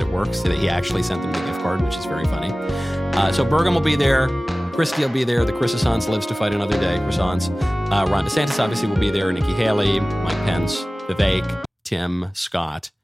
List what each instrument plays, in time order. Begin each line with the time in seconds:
Already playing: analog polysynth G#3 F4 A#4 C5
0.00 fingered electric bass F1, kick, closed hi-hat
0.25 fingered electric bass A#1, closed hi-hat
0.44 fingered electric bass F#1, clean electric guitar C#4 F4 F#4 A#4, tenor saxophone C#4, kick, closed hi-hat
0.70 closed hi-hat
0.89 fingered electric bass A#1, tenor saxophone F#4, closed hi-hat
1.14 analog polysynth F#3 A#3 C#4 A#4 F5, closed hi-hat
1.35 clap, closed hi-hat
1.59 muted clean electric guitar stroke, closed hi-hat
1.78 analog polysynth F#3 A#3 C#4 F4 A#4, clean electric guitar C#4 F4 F#4 A#4, tenor saxophone F4, kick
2.03 analog polysynth F#3 A#3 C#4 A#4 F5, closed hi-hat
2.24 tenor saxophone D#4, kick, closed hi-hat
2.47 analog polysynth F#3 A#3 C#4 A#4 F5, clean electric guitar C#4 F4 F#4 A#4, closed hi-hat
2.69 fingered electric bass F#1, tenor saxophone C#4, closed hi-hat
2.93 muted clean electric guitar stroke, closed hi-hat
3.13 clean electric guitar C#4 F4 F#4 A#4, clap, closed hi-hat
3.39 closed hi-hat
3.59 tenor saxophone A#3, closed hi-hat
3.84 closed hi-hat
4.03 fingered electric bass C#2, clean electric guitar C#4 D#4 F4 C5, kick, closed hi-hat
4.29 closed hi-hat
4.48 fingered electric bass F2, clap, closed hi-hat
4.72 analog polysynth G#3 C#4 D#4 F4 C5, closed hi-hat
4.93 clap, closed hi-hat
5.17 muted clean electric guitar stroke, closed hi-hat
5.37 analog polysynth G#3 C#4 D#4 F4 C5, tenor saxophone C4, clean electric guitar C#4 D#4 F4 C5, kick
5.61 analog polysynth G#3 C#4 D#4 F4 C5, closed hi-hat
5.82 fingered electric bass F2, tenor saxophone D#4, kick, closed hi-hat
6.07 clean electric guitar C#4 D#4 F4 C5, closed hi-hat
6.28 closed hi-hat
6.52 muted fingered electric bass stroke, muted clean electric guitar stroke, closed hi-hat
6.71 fingered electric bass C#2, analog polysynth G#3 C#4 D#4 F4 C5, clean electric guitar C#4 D#4 F4 C5, tenor saxophone F4, clap, closed hi-hat
6.97 closed hi-hat
7.17 fingered electric bass F2, kick, closed hi-hat
7.41 closed hi-hat
7.61 fingered electric bass G#1, clean electric guitar C#4 F#4 G#4 A#4, tenor saxophone F#4, kick, closed hi-hat
7.86 closed hi-hat
8.06 fingered electric bass C#2, tenor saxophone G#4, closed hi-hat
8.31 analog polysynth F#3 A#3 C#4 D#4 G#4, closed hi-hat
8.51 clap, closed hi-hat
8.76 muted clean electric guitar stroke, closed hi-hat
8.95 analog polysynth F#3 A#3 C#4 D#4 G#4, clean electric guitar C#4 F#4 G#4 A#4, tenor saxophone A#4, kick
9.19 analog polysynth F#3 A#3 C#4 D#4 G#4, closed hi-hat
9.41 tenor saxophone G#4, kick, closed hi-hat
9.64 analog polysynth F#3 A#3 C#4 D#4 G#4, clean electric guitar C#4 F#4 G#4 A#4, closed hi-hat
9.85 fingered electric bass G#1, tenor saxophone F#4, closed hi-hat
10.10 muted clean electric guitar stroke, closed hi-hat
10.29 clean electric guitar C#4 F#4 G#4 A#4, tenor saxophone D#4, clap, closed hi-hat
10.55 closed hi-hat
10.74 clean electric guitar C4 C#4 G#4 A#4, tenor saxophone C4, closed hi-hat
11.00 closed hi-hat
11.19 fingered electric bass A#1, tenor saxophone C#4, kick, closed hi-hat
11.44 closed hi-hat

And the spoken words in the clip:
it works. So that he actually sent them the gift card, which is very funny. Uh, so Burgum will be there. Christie will be there. The Croissants lives to fight another day. Croissants. Uh, Ron DeSantis obviously will be there. Nikki Haley, Mike Pence, Vivek, Tim, Scott.